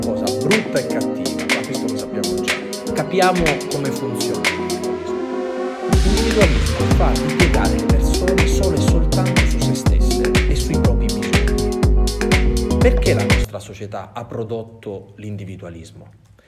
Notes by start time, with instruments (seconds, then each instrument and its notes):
Already playing: tine electric piano A#3 C4 D#4, analog synth pad A#3 D#4, ambient pad C4 G4 C5 D#5, riser
0.02 fm bass C2, analog synth pad A#4, closed hi-hat
0.16 tine electric piano A#3 C4 D#4
0.27 synth pluck G4, open hi-hat
0.40 fm bass A#1, tine electric piano A#3 C4 G4, closed hi-hat
0.52 clap, closed hi-hat
0.65 fm bass D#2
0.76 open hi-hat
0.90 fm bass G2, tine electric piano A#3 C4 D#4, closed hi-hat
1.00 tine electric piano A#3 C4 D#4, closed hi-hat
1.25 fm bass C3, tine electric piano A#3 C4 D#4, open hi-hat
1.39 clap, closed hi-hat
1.50 fm bass C2, clap, closed hi-hat
1.64 closed hi-hat
1.74 fm bass C3, tine electric piano A#3 C4 D#4, open hi-hat
1.88 closed hi-hat
1.99 fm bass G#1, analog synth pad G#3 F#4 B4, ambient pad G#4, closed hi-hat
2.12 tine electric piano G#3 B3 F#4
2.24 synth pluck F#4, open hi-hat
2.37 tine electric piano G#3 B3 F#4, closed hi-hat
2.48 clap, closed hi-hat
2.62 fm bass B1
2.73 open hi-hat
2.86 fm bass D#2, tine electric piano G#3 B3 A#4, closed hi-hat
2.94 fm bass G#2, ambient pad B5, closed hi-hat
3.11 tine electric piano G#3 B3 F#4
3.22 synth pluck F#4, open hi-hat
3.36 tine electric piano G#3 B3 F#4, clap, closed hi-hat
3.47 fm bass B1, clap, closed hi-hat
3.61 closed hi-hat
3.71 fm bass G#1, open hi-hat
3.84 tine electric piano G#3 B3 A#4, closed hi-hat
3.96 fm bass G#1, closed hi-hat
4.09 tine electric piano G#3 B3 F#4
4.21 synth pluck F#4, open hi-hat
4.34 tine electric piano G#3 B3 F#4, closed hi-hat
4.45 clap, closed hi-hat
4.58 fm bass B1, tine electric piano G#3 B3 F#4
4.70 synth pluck F#4, open hi-hat
4.83 fm bass D#2, tine electric piano G#3 B3 F#4, closed hi-hat
4.94 swell
5.07 tine electric piano G#3 B3 F#4
5.32 tine electric piano G#3 B3 F#4
5.57 tine electric piano G#3 B3 F#4
5.81 tine electric piano G#3 B3 F#4
5.92 fm bass C2, analog synth pad A#3 D#4 C5, ambient pad C4, kick, closed hi-hat, crash, downlifter
6.06 tine electric piano A#3 C4 D#4
6.17 synth pluck A#4, open hi-hat
6.29 fm bass A#1, tine electric piano A#3 C4 D#4, ambient pad C5, finger snap, closed hi-hat
6.42 ambient pad G4, kick, clap, closed hi-hat
6.56 fm bass D#2
6.66 open hi-hat
6.79 fm bass G2, tine electric piano A#3 C4 G4, closed hi-hat
6.91 fm bass C3, kick, closed hi-hat
7.16 open hi-hat
7.29 clap, closed hi-hat
7.40 fm bass D#2, kick, clap, closed hi-hat
7.54 tine electric piano A#3 C4 D#4, synth pluck A#4, finger snap, closed hi-hat
7.65 fm bass C2, open hi-hat
7.79 closed hi-hat
7.89 fm bass C2, analog synth pad A#4, kick, closed hi-hat
8.03 tine electric piano A#3 C4 D#4
8.14 synth pluck G4, open hi-hat
8.27 fm bass A#1, tine electric piano A#3 C4 G4, finger snap, closed hi-hat
8.39 kick, clap, closed hi-hat
8.52 fm bass D#2
8.63 open hi-hat
8.76 fm bass G2, tine electric piano A#3 C4 D#4, closed hi-hat
8.87 tine electric piano A#3 C4 D#4, kick, closed hi-hat
9.12 fm bass C3, tine electric piano A#3 C4 D#4, open hi-hat
9.26 clap, closed hi-hat
9.37 fm bass C2, kick, clap, closed hi-hat
9.51 closed hi-hat
9.61 fm bass C3, tine electric piano A#3 C4 D#4, open hi-hat
9.75 closed hi-hat
9.86 fm bass G#1, analog synth pad G#3 B3 F#4, ambient pad G#4, kick, closed hi-hat
9.99 tine electric piano G#3 B3 F#4
10.11 synth pluck F#4, open hi-hat
10.24 fm bass F#1, tine electric piano G#3 B3 F#4, finger snap, closed hi-hat
10.35 kick, clap, closed hi-hat
10.49 fm bass B1
10.60 open hi-hat
10.73 fm bass D#2, tine electric piano G#3 B3 A#4, closed hi-hat
10.85 fm bass G#2, kick, closed hi-hat
11.08 ambient pad B4, open hi-hat
11.23 clap, closed hi-hat
11.34 fm bass B1, synth pluck G#4, kick, clap, closed hi-hat
11.47 tine electric piano G#3 B3 F#4, finger snap, closed hi-hat
11.58 fm bass G#1, open hi-hat
11.72 closed hi-hat
11.83 fm bass G#1, kick, closed hi-hat
11.96 tine electric piano G#3 B3 F#4
12.07 open hi-hat
12.21 fm bass F#1, tine electric piano G#3 B3 A#4, synth pluck F#4, finger snap, closed hi-hat
12.32 synth pluck F#4, kick, clap, closed hi-hat
12.46 fm bass B1
12.57 open hi-hat
12.70 fm bass D#2, tine electric piano G#3 B3 F#4, synth pluck B4, closed hi-hat
12.81 tine electric piano G#3 B3 F#4, kick, closed hi-hat
13.05 fm bass G#2, tine electric piano G#3 B3 F#4, open hi-hat
13.20 clap, closed hi-hat
13.30 kick, clap, closed hi-hat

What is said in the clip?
cosa brutta e cattiva, qua questo lo sappiamo già, capiamo come funziona l'individualismo. L'individualismo è far ripiegare le persone solo e soltanto su se stesse e sui propri bisogni. Perché la nostra società ha prodotto l'individualismo?